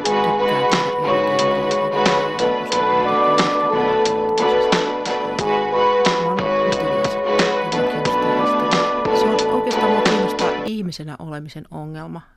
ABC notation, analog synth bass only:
X:1
M:4/4
L:1/16
Q:"Swing 16ths" 1/4=90
K:B
V:1 name="Analog synth bass" clef=bass
G,,,3 z3 G,,,2 C,,2 z4 B,,, z | B,,,3 z3 B,,,2 =A,,,2 z4 z =G,,, | G,,,3 z3 G,,,2 C,,2 z4 B,,, z | B,,,3 z3 B,,,2 =A,,,2 z4 z =G,,, |]